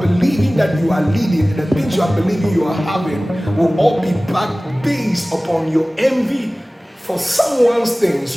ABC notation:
X:1
M:4/4
L:1/16
Q:1/4=88
K:G#m
V:1 name="Analog synth bass" clef=bass
G,, F, G,, D, D, F, G,, F, G,, D, D, F, G,, F, G,, D, | D, F, G,, F, G,, D, D, F, G,, F, G,, D, D, F, G,, F, | G,, D, D, F, G,, F, G,, D, D, F, G,, D, B,, G, G, F, |]